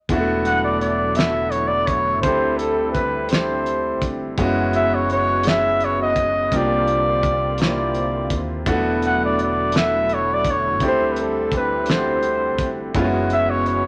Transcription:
0.09 E1 D3 F#3 G#3 A3 B3 D4 E4 F#4, kick, closed hi-hat
0.16 A3
0.45 F#5, closed hi-hat
0.64 D5
0.81 D5, closed hi-hat
1.15 A3 B3 D4 E4 E5, snare, closed hi-hat
1.19 F#4
1.51 C#5, closed hi-hat
1.67 D5
1.86 C#5, kick, closed hi-hat
2.21 D2 G3 A3 C4 D4 C5, kick, closed hi-hat
2.26 E4 G4
2.58 A4, closed hi-hat
2.92 B4, kick, closed hi-hat
3.29 A3 C4 D4 E4 C5, snare, closed hi-hat
3.33 G4
3.66 closed hi-hat
4.02 F1, kick, closed hi-hat
4.36 F#1 E3 G#3 B3 C#4 E4 F#4, kick, closed hi-hat
4.41 F#4
4.73 E5, closed hi-hat
4.94 C#5
5.10 C#5, closed hi-hat
5.43 G#3 B3 C#4 E4 G#4, snare, closed hi-hat
5.48 E5
5.80 closed hi-hat
5.85 C#5
6.02 D#5
6.16 kick, closed hi-hat
6.52 C2 D3 A#3 C4 D4 F4 G4, kick, closed hi-hat
6.56 D5
6.88 closed hi-hat
7.23 kick, closed hi-hat
7.58 A#3 C4 D4 E4 D5, snare, closed hi-hat
7.62 G4
7.68 F4
7.95 closed hi-hat
8.30 D#2, kick, closed hi-hat
8.66 E1 F#3 A3 B3 D4 E4 F#4, kick, closed hi-hat
9.02 F#5, closed hi-hat
9.24 D5
9.39 D5, closed hi-hat
9.72 A3 B3 D4 E4, snare, closed hi-hat
9.76 F#4 E5
10.09 closed hi-hat
10.14 C#5
10.34 D5
10.45 kick, closed hi-hat
10.50 C#5
10.80 D2 G3 A3 C4 D4 E4 G4, kick, closed hi-hat
10.87 C5
11.12 B4
11.16 closed hi-hat
11.22 A4
11.52 kick, closed hi-hat
11.56 B4
11.86 A3 C4 D4, snare, closed hi-hat
11.90 E4 F#4 C5
11.97 G4
12.23 closed hi-hat
12.58 F1, kick, closed hi-hat
12.95 F#1 E3 G#3 B3 C#4 E4 F4 F#4, kick, closed hi-hat
13.04 F#4
13.30 E5, closed hi-hat
13.50 C#5
13.66 C#5, closed hi-hat

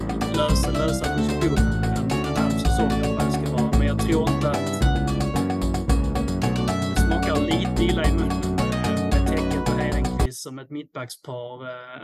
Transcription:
Already playing: A1 A2 G3 C4 E4
0.09 pandeiro, tamborim, maracas
0.21 G3 C4 E4 D5, pandeiro, tamborim, surdo
0.34 B4, pandeiro, maracas
0.49 C2 E3 G3 C4 E4 C5, pandeiro, maracas, surdo
0.63 G3 C4 E4 D5, pandeiro, tamborim, maracas
0.75 E5, pandeiro
0.88 F5, pandeiro, maracas, surdo
1.02 D2 D3 A3 C4 F#4 F#5, pandeiro, tamborim, maracas, surdo
1.17 A3 C4 F#4 A4, pandeiro, maracas
1.29 C5, pandeiro, maracas
1.41 E5, pandeiro, maracas, surdo
1.56 A1 A2 A3 C4 F#4 F#5, pandeiro, tamborim, maracas, surdo
1.72 pandeiro, maracas, surdo
1.82 A3 C4 F#4, pandeiro, tamborim, surdo
1.96 A1, pandeiro, maracas
2.10 D2 D3 A3 C#4 F#4 C#5, pandeiro, tamborim, low agogo, maracas, surdo
2.24 D5, pandeiro, maracas
2.36 A1 A3 C#4 F#4 E5, pandeiro, tamborim, low agogo
2.50 pandeiro, maracas
2.64 A1 A2 F#5, pandeiro, tamborim, maracas, surdo
2.79 A3 C#4 F#4, pandeiro, tamborim, maracas
2.90 D5, pandeiro, high agogo
3.03 C#5, pandeiro, tamborim, maracas
3.18 D2 D3 A3 C#4 F#4, pandeiro, tamborim, low agogo, maracas, surdo
3.34 pandeiro, tamborim, maracas
3.46 pandeiro
3.56 A3 C#4 F#4, pandeiro, tamborim, maracas
3.71 A1 A2 A3 C#4 F#4, pandeiro, tamborim, high agogo, maracas, surdo
3.88 pandeiro, maracas
3.98 A3 C#4 F#4, pandeiro, tamborim, high agogo, maracas
4.11 C2, pandeiro, maracas
4.26 C#2 C#3 G3 B3 E4 C#5, pandeiro, tamborim, low agogo, maracas, surdo
4.41 D5, pandeiro, maracas
4.51 G2 G3 B3 E4 E5, pandeiro, tamborim, low agogo, maracas
4.67 pandeiro, maracas
4.80 C#2 C#3 G3 B3 E4 F#5, pandeiro, tamborim, maracas, surdo
4.94 G3 B3 E4, pandeiro, tamborim, maracas
5.08 D5, pandeiro, high agogo, maracas
5.20 C#5, pandeiro, tamborim, maracas
5.34 F#2 E3 A#3 C#4, pandeiro, tamborim, low agogo, maracas, surdo
5.50 pandeiro, tamborim, maracas
5.62 pandeiro, surdo
5.74 pandeiro, tamborim, maracas
5.88 C#2 C#3 E3 A#3 C#4, pandeiro, tamborim, high agogo, maracas, surdo
6.04 pandeiro, maracas
6.15 E3 A#3 C#4, pandeiro, tamborim, high agogo
6.27 F#2, pandeiro, maracas
6.42 B1 B2 A3 D4 F#4 C#5, pandeiro, tamborim, low agogo, maracas, surdo
6.56 A3 D4 F#4 D5, pandeiro, maracas
6.68 F#2 E5, pandeiro, tamborim, low agogo, maracas
6.82 pandeiro, maracas
6.96 F#2 A3 D4 F#4 F#5, pandeiro, tamborim, maracas, surdo
7.11 pandeiro, tamborim, maracas
7.23 D5, pandeiro, high agogo, maracas
7.35 A3 D4 F#4 C#5, pandeiro, tamborim, maracas
7.50 B1 B2 A3 D4 F#4, pandeiro, tamborim, low agogo, maracas, surdo
7.65 pandeiro, tamborim, maracas
7.76 A3 D4 F#4, pandeiro, maracas, surdo
7.89 pandeiro, tamborim, maracas
8.04 F#2, pandeiro, tamborim, high agogo, maracas, surdo
8.18 A3 D4 F#4, pandeiro, maracas
8.30 pandeiro, tamborim, high agogo
8.43 F#2, pandeiro, maracas
8.58 B1 B2 A3 D#4 F#4 C#5, pandeiro, tamborim, low agogo, maracas, surdo
8.72 D#5, pandeiro, maracas
8.84 F#2 A3 D#4 F#4 D#5, pandeiro, tamborim, low agogo, maracas
8.97 pandeiro, maracas
9.11 F#2 C#5, pandeiro, tamborim, maracas, surdo
9.26 A3 D#4 F#4, pandeiro, tamborim, maracas
9.37 B4, pandeiro, high agogo
9.51 pandeiro, tamborim, maracas
9.66 B1 B2 A3 D#4 F#4, pandeiro, tamborim, low agogo, maracas, surdo
9.80 pandeiro, tamborim, maracas
9.92 B1, pandeiro, maracas, surdo
10.05 pandeiro, tamborim, maracas
10.20 C#2 F#2 A3 D#4 F#4, pandeiro, tamborim, high agogo, maracas, surdo

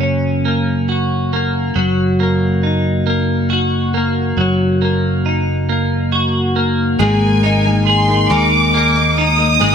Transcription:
Already playing: F#1 F#2 A#3 F#4
0.00 C#4
0.45 A#3
0.89 F#4
1.33 A#3
1.76 F#1 F#3
2.20 A#3
2.63 D#4
3.07 A#3
3.50 F#4
3.94 A#3
4.37 F#1 F#3
4.82 A#3
5.26 D#4
5.69 A#3
6.12 F#4
6.56 A#3
6.99 G#1 G#3 A#3 D#4 A#4 G#5
7.43 G#3 A#3 D#4 A#4
7.65 A#3 D#4 A#4
7.87 G#4 C6
8.08 A#3 D#4 A#4
8.29 D#2 G#3 A#3 D#4 A#4 D6
8.73 G#3 A#3 D#4 A#4
8.95 A#3 D#4 A#4
9.18 D#4 D#6
9.38 A#3 D#4 A#4
9.59 G#1 G#3 A#3 D#4 A#4

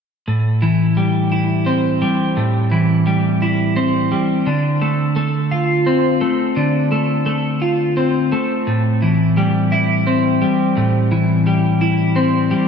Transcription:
0.28 A2
0.62 E3
0.97 G3
1.32 E4
1.66 C4
2.02 G3
2.37 A2
2.72 E3
3.07 G3
3.42 E4
3.76 C4
4.12 G3
4.46 D3
4.82 A3
5.16 A3
5.51 F4
5.87 C4
6.21 A3
6.57 D3
6.92 A3
7.26 A3
7.62 F4
7.97 C4
8.32 A3
8.67 A2
9.02 E3
9.37 G3
9.72 E4
10.07 C4
10.42 G3
10.77 A2
11.12 E3
11.47 G3
11.81 E4
12.16 C4
12.51 G3

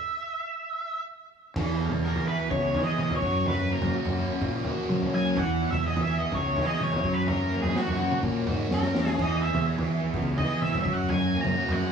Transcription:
Already playing: E5
1.56 E2 B2 E3, kick, floor tom, crash
1.80 B3
1.92 E2, floor tom, mid tom
2.05 G#4 A#4
2.16 E3, floor tom
2.21 E3
2.28 E4 B4
2.50 C#2 B3 C#5, kick, floor tom
2.74 E3 G#4, floor tom
2.82 E3 D#5
2.98 E4, mid tom
3.10 E2, floor tom
3.16 C#5
3.22 F#2 F#3, kick
3.43 E2, floor tom
3.47 F#3 B4
3.71 A#3 A#4
3.82 F#2, floor tom, mid tom
3.95 F#4
4.03 F#2 B2, floor tom
4.19 C#4
4.41 A#2 A#3, kick, floor tom
4.65 E3 F#4, floor tom
4.89 F#3 C#4, mid tom
5.01 floor tom
5.14 F#3 A#3 G#5
5.32 E3
5.37 E2 E3 F#5, kick, floor tom
5.62 B3
5.70 E2 E5, floor tom, mid tom
5.86 G#4 D#5
5.95 E2 E3, floor tom
6.02 E5
6.10 E4
6.18 D#5
6.32 C#2 B3 C#5, kick, floor tom
6.56 B2 E3 G#4, floor tom
6.67 D#5
6.80 E4 C#5, mid tom
6.92 F2, floor tom
7.04 F#2 F#3, kick
7.13 B4
7.19 E3
7.28 F#3 A#4, floor tom
7.51 A#3
7.62 F#2 G#4, floor tom
7.76 F#4, snare
7.83 E3
7.88 F#2, floor tom
8.00 C#4
8.11 mid tom
8.23 A#2 A#3, kick, floor tom
8.45 E2 G#2 F#4, floor tom
8.70 F#2 C#4 A#4, snare
8.82 snare
8.94 E2 A#3, snare
9.06 B2, snare
9.19 E2 E3 D#5, kick, floor tom, crash
9.42 B3 E5
9.54 E2, floor tom, mid tom
9.68 E3 G#4
9.78 E3, floor tom
9.90 E4
10.14 C#2 B3, kick, floor tom
10.33 E3
10.38 E3 G#4 D#5, floor tom
10.61 E4 E5, mid tom
10.73 C#2, floor tom
10.85 F#2 F#3, kick
10.93 E2 F#5
11.09 F#3 G#5, floor tom
11.35 A#3
11.41 A#5, floor tom, mid tom
11.46 F#2
11.56 B2 F#4
11.69 F#2 F#5, floor tom
11.81 C#4

